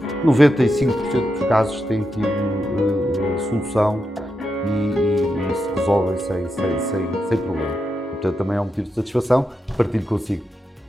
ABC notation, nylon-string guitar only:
X:1
M:4/4
L:1/8
Q:"Swing 16ths" 1/4=110
K:C#dor
V:1 name="Nylon-string guitar"
z2 G A A c3 | c2 B4 z2 | z2 G A A c3 | c2 A4 z2 |]